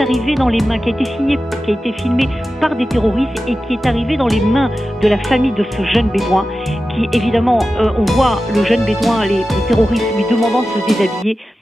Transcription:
0.00 0.56 B2 medium
0.00 0.55 F#3 medium
0.00 0.59 F#3 soft
0.00 0.60 C#4 soft
0.00 0.36 D#4 soft
0.00 0.60 D#4 medium
0.00 0.13 F#4 soft
0.00 0.63 B4 medium
0.00 0.56 C#5 medium
0.00 0.57 F#5 medium
0.00 0.58 A5 medium
0.00 0.57 D#6 medium
0.06 0.14 B4 medium
0.13 0.56 B1 medium
0.13 0.58 F#4 soft
0.13 closed hi-hat medium
0.36 0.59 D#4 soft
0.36 kick medium
0.58 1.25 E2 medium
0.58 2.44 E3 medium
0.58 4.26 G#3 soft
0.58 2.42 G#3 medium
0.58 2.44 B3 medium
0.58 8.04 B4 medium
0.58 4.27 E5 medium
0.58 8.04 G#5 medium
0.58 4.27 E6 medium
0.58 kick medium
0.58 closed hi-hat medium
0.62 2.45 E4 medium
0.62 2.46 G#4 medium
0.82 1.27 E4 soft
1.05 1.49 B4 soft
1.05 closed hi-hat medium
1.28 1.72 E2 medium
1.28 1.73 E4 soft
1.51 2.88 B4 soft
1.51 cross-stick medium
1.51 closed hi-hat medium
1.74 2.19 E4 soft
1.98 2.87 F#2 medium
1.98 3.79 G#4 soft
1.98 closed hi-hat medium
2.21 2.66 E4 soft
2.21 kick medium
2.43 3.35 G#3 medium
2.43 4.26 B3 soft
2.43 3.37 B3 medium
2.43 3.37 E4 medium
2.43 3.39 G#4 medium
2.43 closed hi-hat medium
2.67 3.13 E4 soft
2.90 3.80 B1 medium
2.90 3.36 B4 medium
2.90 kick medium
2.90 closed hi-hat medium
3.14 3.59 E4 soft
3.36 4.30 G#3 medium
3.36 4.31 B3 medium
3.36 4.31 E4 medium
3.36 4.32 G#4 medium
3.36 4.28 B4 soft
3.36 cross-stick medium
3.36 closed hi-hat medium
3.60 4.05 E4 soft
3.83 4.27 D#2 medium
3.83 4.29 G#4 soft
3.83 kick medium
3.83 closed hi-hat medium
4.07 4.29 E4 soft
4.29 4.97 G#1 medium
4.29 5.71 G#2 medium
4.29 5.71 D#3 medium
4.29 5.74 F#3 medium
4.29 4.76 G#3 medium
4.29 5.71 B3 medium
4.29 5.71 D#4 medium
4.29 5.69 G#4 medium
4.29 5.02 B4 loud
4.29 8.04 F#5 medium
4.29 8.04 D#6 medium
4.29 kick medium
4.29 closed hi-hat medium
4.53 4.98 F#4 soft
4.77 5.22 G#3 soft
4.77 closed hi-hat soft
4.99 5.44 G#1 medium
4.99 5.45 F#4 soft
4.99 5.25 G#4 medium
5.23 6.65 G#3 soft
5.23 6.15 B4 medium
5.23 cross-stick medium
5.23 closed hi-hat medium
5.46 5.92 F#4 soft
5.71 6.62 B1 medium
5.71 6.16 F#3 soft
5.71 6.17 B3 soft
5.71 6.16 D#4 soft
5.71 6.18 D#4 soft
5.71 6.18 G#4 soft
5.71 closed hi-hat medium
5.94 6.40 F#4 soft
5.94 kick medium
6.17 7.12 F#3 soft
6.17 7.12 B3 medium
6.17 7.59 D#4 medium
6.17 7.13 D#4 medium
6.17 7.14 G#4 medium
6.17 7.58 B4 medium
6.17 snare soft
6.17 closed hi-hat medium
6.42 6.88 F#4 soft
6.66 7.62 D#2 medium
6.66 7.12 G#3 soft
6.66 closed hi-hat medium
6.66 high tom soft
6.89 7.37 F#4 soft
7.12 8.07 F#3 soft
7.12 8.05 G#3 soft
7.12 8.08 B3 soft
7.12 8.08 D#4 soft
7.12 7.62 F#4 medium
7.12 8.09 G#4 soft
7.12 closed hi-hat medium
7.12 mid tom medium
7.36 7.82 F#4 soft
7.36 mid tom medium
7.60 8.05 E1 medium
7.60 8.06 D#4 soft
7.60 8.08 G#4 medium
7.60 closed hi-hat medium
7.60 floor tom medium
7.84 8.07 F#4 soft
7.84 floor tom medium
8.07 8.75 A1 loud
8.07 8.55 A3 medium
8.07 9.00 A3 medium
8.07 8.56 E4 medium
8.07 8.54 F#4 medium
8.07 9.92 A4 medium
8.07 8.56 B4 loud
8.07 11.22 C#5 medium
8.07 8.53 C#5 medium
8.07 11.22 F#5 medium
8.07 9.92 A5 medium
8.07 9.94 E6 loud
8.07 kick loud
8.07 crash medium
8.07 ride medium
8.54 9.47 E4 soft
8.54 9.96 E4 soft
8.54 9.98 F#4 soft
8.54 9.96 C#5 soft
8.54 9.51 C#5 medium
8.54 ride soft
8.78 11.22 A1 medium
9.02 9.95 A3 medium
9.02 snare loud
9.02 ride medium
9.02 tambourine loud
9.48 10.41 E4 medium
9.48 9.98 B4 medium
9.48 kick medium
9.48 ride medium
9.73 kick medium
9.95 10.88 A3 medium
9.95 10.87 A3 medium
9.95 10.88 E4 medium
9.95 10.90 F#4 medium
9.95 10.37 A4 loud
9.95 11.22 B4 medium
9.95 10.90 C#5 medium
9.95 11.22 B5 loud
9.95 11.22 D#6 medium
9.95 ride medium
10.38 10.44 A4 medium
10.43 11.22 E4 medium
10.43 10.91 G#4 medium
10.43 ride medium
10.67 snare soft
10.88 11.22 A3 medium
10.88 11.22 E4 medium
10.88 11.22 F#4 medium
10.88 11.22 C#5 medium
10.88 snare medium
10.88 ride medium
10.88 tambourine medium

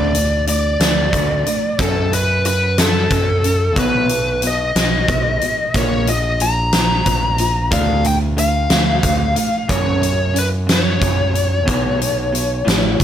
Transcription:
0.00 0.76 D2 medium
0.00 0.12 D3 medium
0.00 0.12 A3 medium
0.00 0.12 D4 medium
0.00 0.44 D5 medium
0.15 0.44 D3 medium
0.15 0.44 A3 medium
0.15 closed hi-hat medium
0.47 0.76 D3 medium
0.47 0.77 A3 medium
0.47 1.83 D5 medium
0.47 closed hi-hat medium
0.80 1.10 D2 medium
0.80 1.10 D3 medium
0.80 1.10 A3 medium
0.80 snare loud
0.80 closed hi-hat medium
1.13 1.43 D2 medium
1.13 1.43 D3 medium
1.13 1.43 A3 medium
1.13 kick medium
1.13 closed hi-hat medium
1.46 1.75 D3 medium
1.46 1.76 A3 medium
1.46 closed hi-hat medium
1.78 2.09 F#2 medium
1.78 3.07 F#2 medium
1.78 2.10 C#3 medium
1.78 2.10 F#3 medium
1.78 2.14 A4 medium
1.78 kick loud
1.78 closed hi-hat medium
2.12 2.41 F#2 medium
2.12 2.41 C#3 medium
2.12 2.44 B4 medium
2.12 closed hi-hat medium
2.45 2.74 F#2 medium
2.45 2.74 C#3 medium
2.45 2.76 B4 medium
2.45 closed hi-hat medium
2.78 3.08 F#2 medium
2.78 3.08 C#3 medium
2.78 3.79 A4 medium
2.78 snare medium
2.78 closed hi-hat medium
3.11 3.77 F#2 medium
3.11 3.40 F#2 medium
3.11 3.41 C#3 medium
3.11 kick medium
3.11 closed hi-hat medium
3.44 3.73 F#2 medium
3.44 3.74 C#3 medium
3.44 closed hi-hat medium
3.76 4.71 B1 medium
3.76 4.07 B2 medium
3.76 4.08 F#3 medium
3.76 4.08 B3 medium
3.76 4.45 B4 medium
3.76 kick loud
3.76 closed hi-hat medium
4.09 4.39 B2 medium
4.09 4.39 F#3 medium
4.09 closed hi-hat medium
4.42 4.72 B2 medium
4.42 4.72 F#3 medium
4.42 closed hi-hat medium
4.47 5.77 D#5 medium
4.75 5.06 B1 medium
4.75 5.05 B2 medium
4.75 5.05 F#3 medium
4.75 snare medium
4.75 closed hi-hat medium
5.08 5.39 B1 medium
5.08 5.38 B2 medium
5.08 5.38 F#3 medium
5.08 kick medium
5.08 closed hi-hat medium
5.41 5.71 B2 medium
5.41 5.71 F#3 medium
5.41 closed hi-hat soft
5.74 7.02 A#1 medium
5.74 6.05 A#2 medium
5.74 6.05 F3 medium
5.74 6.06 A#3 medium
5.74 6.09 C#5 medium
5.74 kick medium
5.74 closed hi-hat medium
6.07 6.37 A#2 medium
6.07 6.37 F3 medium
6.07 6.42 D#5 medium
6.07 closed hi-hat medium
6.40 6.70 A#2 medium
6.40 6.70 F3 medium
6.40 7.76 A#5 medium
6.40 closed hi-hat medium
6.72 7.03 A#2 medium
6.72 7.03 F3 medium
6.72 snare loud
6.72 closed hi-hat medium
7.06 7.72 A#1 medium
7.06 7.36 A#2 medium
7.06 7.36 F3 medium
7.06 kick medium
7.06 closed hi-hat medium
7.38 7.69 A#2 medium
7.38 7.69 F3 medium
7.38 closed hi-hat medium
7.71 8.67 D2 medium
7.71 8.02 D3 medium
7.71 8.02 A3 medium
7.71 8.03 D4 medium
7.71 8.06 F5 loud
7.71 kick loud
7.71 closed hi-hat medium
8.04 8.34 D3 medium
8.04 8.34 A3 medium
8.04 8.15 G5 medium
8.04 closed hi-hat medium
8.37 8.67 D3 medium
8.37 8.67 A3 medium
8.37 9.74 F5 medium
8.37 closed hi-hat medium
8.70 9.02 D2 medium
8.70 9.00 D3 medium
8.70 9.00 A3 medium
8.70 snare loud
8.70 closed hi-hat medium
9.03 9.34 D2 medium
9.03 9.33 D3 medium
9.03 9.33 A3 medium
9.03 kick medium
9.03 closed hi-hat medium
9.36 9.66 D3 medium
9.36 9.66 A3 medium
9.36 closed hi-hat medium
9.68 10.00 F#2 medium
9.68 10.98 F#2 medium
9.68 10.00 C#3 medium
9.68 10.01 F#3 medium
9.68 10.38 C#5 loud
9.68 kick loud
9.68 closed hi-hat medium
10.01 10.31 F#2 medium
10.01 10.32 C#3 medium
10.01 closed hi-hat medium
10.34 10.64 F#2 medium
10.34 10.65 C#3 medium
10.34 closed hi-hat medium
10.38 10.47 B4 medium
10.67 10.97 F#2 medium
10.67 10.98 C#3 medium
10.67 snare loud
10.67 closed hi-hat medium
10.73 12.98 C#5 medium
11.00 11.30 F#2 medium
11.00 11.68 F#2 medium
11.00 11.30 C#3 medium
11.00 kick medium
11.00 closed hi-hat medium
11.34 11.64 F#2 medium
11.34 11.64 C#3 medium
11.34 closed hi-hat soft
11.66 12.63 B1 medium
11.66 11.98 B2 medium
11.66 11.98 F#3 medium
11.66 11.99 B3 medium
11.66 kick loud
11.66 closed hi-hat medium
11.99 12.30 B2 medium
11.99 12.30 F#3 medium
11.99 closed hi-hat medium
12.33 12.63 B2 medium
12.33 12.63 F#3 medium
12.33 closed hi-hat medium
12.65 12.98 A1 medium
12.65 12.97 A2 medium
12.65 12.97 E3 medium
12.65 12.97 G3 medium
12.65 snare loud
12.65 closed hi-hat medium
12.99 13.03 A2 medium
12.99 13.03 E3 medium
12.99 kick medium

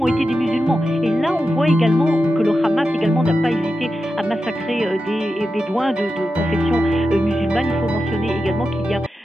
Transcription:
0.00 3.41 E4 soft
0.07 3.24 A2 soft
0.07 0.46 C6 medium
0.28 1.04 G4 soft
0.33 1.37 D4 soft
0.47 0.85 D5 soft
0.47 1.25 C6 soft
0.66 1.46 E3 soft
0.86 1.26 D5 soft
1.06 1.86 G4 soft
1.27 2.05 D5 soft
1.27 1.66 C6 soft
1.39 1.91 D4 soft
1.47 1.67 E3 soft
1.67 2.23 E3 soft
1.67 2.06 C6 soft
1.87 2.63 G4 soft
1.92 2.97 D4 soft
2.06 2.43 D5 soft
2.06 2.84 C6 soft
2.24 3.04 E3 soft
2.44 2.84 D5 soft
2.65 3.26 G4 soft
2.85 3.62 D5 soft
2.85 3.27 C6 soft
2.98 3.50 D4 soft
3.05 3.27 E3 soft
3.25 6.39 A2 soft
3.25 3.62 B5 medium
3.45 4.22 F#4 soft
3.51 4.54 D4 soft
3.63 4.02 D5 soft
3.63 4.41 B5 soft
3.83 4.59 A3 soft
4.03 4.41 D5 soft
4.23 4.98 F#4 soft
4.42 5.19 D5 soft
4.42 4.79 B5 soft
4.55 5.05 D4 soft
4.60 4.78 A3 soft
4.79 5.39 A3 soft
4.79 5.19 B5 soft
4.99 5.78 F#4 soft
5.06 6.08 D4 soft
5.20 5.58 D5 soft
5.20 5.95 B5 soft
5.40 6.15 A3 soft
5.59 5.95 D5 soft
5.79 6.38 F#4 soft
5.96 6.72 D5 soft
5.96 6.34 B5 soft
6.09 6.59 D4 soft
6.16 6.38 A3 soft
6.35 9.06 E2 soft
6.35 6.72 B5 medium
6.54 7.29 G4 soft
6.60 7.62 D4 soft
6.73 7.10 D5 soft
6.73 7.49 B5 soft
6.92 7.68 B2 soft
7.11 7.49 D5 soft
7.31 8.05 G4 soft
7.50 8.27 D5 soft
7.50 7.87 B5 soft
7.63 8.12 D4 soft
7.70 7.87 B2 soft
7.88 8.45 B2 soft
7.88 8.27 B5 soft
8.06 8.83 G4 soft
8.13 9.06 D4 soft
8.28 8.64 D5 soft
8.28 9.03 B5 soft
8.46 9.06 B2 soft
8.65 9.03 D5 soft
8.84 9.06 G4 soft

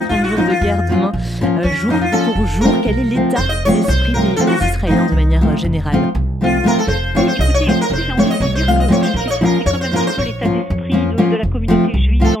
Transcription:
0.09 0.41 A#1 medium
0.09 0.23 F4 medium
0.24 0.36 F#4 medium
0.35 0.51 F3 medium
0.35 0.52 A#3 medium
0.35 0.53 C#4 medium
0.35 0.49 D#4 medium
0.35 0.53 F4 medium
0.50 0.97 F4 medium
0.61 0.92 F2 loud
0.89 1.04 F3 medium
0.89 1.04 A#3 medium
0.89 1.05 C#4 soft
0.89 1.05 F4 medium
1.13 1.44 A#1 medium
1.41 1.56 F3 medium
1.41 1.55 A#3 medium
1.41 1.56 C#4 medium
1.41 1.57 F4 medium
1.63 2.08 F2 medium
1.63 1.87 C#4 medium
1.88 2.04 F3 medium
1.88 2.04 A#3 medium
1.88 2.04 C#4 medium
1.88 2.01 D#4 medium
1.88 2.04 F4 medium
2.01 2.12 F4 medium
2.12 2.27 F3 medium
2.12 2.27 A#3 medium
2.12 2.27 C#4 medium
2.12 2.28 F4 medium
2.12 2.61 A4 medium
2.35 2.66 F1 medium
2.61 2.79 F3 medium
2.61 2.79 A3 medium
2.61 2.79 C4 medium
2.61 3.35 A#4 medium
2.65 2.79 F4 medium
2.86 3.17 C2 medium
3.15 3.30 F3 medium
3.15 3.30 A3 soft
3.15 3.31 C4 medium
3.15 3.31 F4 medium
3.36 3.69 F1 medium
3.36 3.50 C5 medium
3.49 3.65 D#5 medium
3.65 3.82 F3 medium
3.65 3.81 A3 medium
3.65 3.82 C4 medium
3.65 3.82 F4 medium
3.65 3.83 C#5 loud
3.84 3.90 C#5 medium
3.88 4.32 C2 loud
3.88 4.13 C5 medium
4.14 4.30 F3 medium
4.14 4.30 A3 soft
4.14 4.30 C4 soft
4.14 4.30 F4 medium
4.14 4.36 A#4 medium
4.36 4.53 F3 medium
4.36 4.53 A3 medium
4.36 4.53 C4 medium
4.36 4.41 A4 loud
4.41 4.54 F4 medium
4.47 4.60 F#4 medium
4.61 4.92 F1 medium
4.61 4.68 F4 medium
4.87 5.04 F3 medium
4.87 5.05 A3 medium
4.87 5.05 C4 medium
4.87 6.11 D#4 medium
4.91 5.05 F4 medium
5.12 5.43 C2 medium
5.41 5.56 F3 medium
5.41 5.56 A3 medium
5.41 5.56 C4 medium
5.41 5.57 F4 medium
5.64 5.95 F1 medium
5.92 6.07 F3 medium
5.92 6.07 A3 medium
5.92 6.07 C4 medium
5.92 6.08 F4 medium
6.15 6.58 C2 loud
6.41 6.56 F3 medium
6.41 6.56 A3 medium
6.41 6.56 C4 medium
6.41 6.57 F4 medium
6.41 6.67 F4 medium
6.64 6.79 F3 medium
6.64 6.79 A3 medium
6.64 6.80 C4 medium
6.64 6.80 F4 medium
6.64 6.77 A#4 medium
6.78 6.88 A4 medium
6.87 7.18 F1 medium
6.87 7.16 C5 medium
7.15 7.30 F3 medium
7.15 7.30 A3 medium
7.15 7.31 C4 medium
7.15 7.31 F4 medium
7.15 7.27 C#5 medium
7.28 7.40 C5 medium
7.39 7.70 C2 loud
7.39 7.54 D#5 loud
7.54 7.68 C#5 medium
7.66 7.82 F3 medium
7.66 7.82 A3 medium
7.66 7.82 C4 medium
7.66 7.83 F4 medium
7.66 7.80 C5 loud
7.81 7.92 A#4 loud
7.90 8.21 F1 loud
7.90 8.19 C5 medium
8.17 8.33 F3 medium
8.17 8.33 A3 medium
8.17 8.33 C4 medium
8.17 8.33 F4 medium
8.17 8.31 C#5 medium
8.31 8.43 D#5 medium
8.40 8.84 C2 loud
8.40 8.55 C#5 medium
8.55 8.69 C5 medium
8.67 8.82 F3 medium
8.67 8.82 A3 soft
8.67 8.83 C4 medium
8.67 8.83 F4 medium
8.67 8.80 F5 loud
8.80 8.92 D#5 medium
8.88 9.04 F3 medium
8.88 9.05 A3 medium
8.88 9.05 C4 medium
8.88 9.06 F4 medium
8.88 9.02 C#5 loud
9.03 9.15 C5 loud
9.14 9.45 A#1 medium
9.14 9.26 A#4 medium
9.27 9.35 C#5 loud
9.27 9.30 D#5 medium
9.41 9.57 F3 medium
9.41 9.57 A#3 medium
9.41 9.57 C#4 medium
9.41 9.58 F4 medium
9.41 9.66 A#4 medium
9.66 9.97 F2 loud
9.66 9.80 C#5 loud
9.81 9.90 C5 medium
9.91 10.08 F3 medium
9.91 10.08 A#3 medium
9.91 10.09 C#4 medium
9.91 10.09 F4 medium
9.91 9.94 C5 medium
9.96 10.06 A#4 loud
10.07 10.18 C5 loud
10.18 10.49 A#1 medium
10.18 11.38 C#5 medium
10.43 10.59 F3 medium
10.43 10.60 A#3 medium
10.43 10.60 C#4 medium
10.43 10.60 F4 medium
10.70 11.13 F2 loud
10.92 11.08 F3 medium
10.92 11.09 A#3 medium
10.92 11.09 C#4 medium
10.92 11.09 F4 medium
11.18 11.33 F3 medium
11.18 11.33 A#3 medium
11.18 11.33 C#4 medium
11.18 11.33 F4 medium
11.43 11.74 F1 medium
11.68 11.84 F3 loud
11.68 11.85 A3 medium
11.68 11.85 C4 medium
11.68 11.85 F4 loud
11.94 12.25 C2 medium
12.20 12.35 F3 medium
12.20 12.36 A3 medium
12.20 12.36 C4 medium
12.20 12.36 F4 medium
12.24 12.35 A4 medium

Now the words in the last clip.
30 jours de guerre demain, euh, jour pour jour. Quel est l'état d'esprit des, des Israéliens de manière euh, générale? Oui, écoutez, vous savez, j'ai envie de vous dire que je suis sûre que c'est comme un petit peu l'état d'esprit de, la communauté juive dans